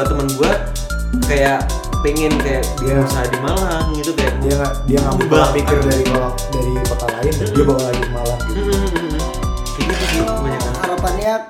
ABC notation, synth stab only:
X:1
M:4/4
L:1/16
Q:"Swing 16ths" 1/4=128
K:Am
V:1 name="Synth stab"
z3 [CDGB] z6 [CDGB] z3 [E^Fc]2- | [E^Fc]3 [EFc]6 [EFc] [EFB] [EFc] [EFc] z [GAc] z | z3 [GAd] z6 [GAd] z3 [GBd]2- | [GBd]3 [GBd]6 [GBd] [GBd] z4 z |
z3 [CDGB] z6 [CDGB] z3 [E^Fc]2- | [E^Fc]3 [EFc]6 [EFc] [EFB] [EFc] [EFc] z [GAc] z |]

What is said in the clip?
teman gua kayak pengen kayak bikin Dia- usaha di Malang gitu kayak dia nggak dia ngambil pola mengembangkan pikir ya. dari kalau dari kota lain dan dia bawa lagi ke Malang gitu Mm. Kayak gitu sih Oh, kebanyakan. harapannya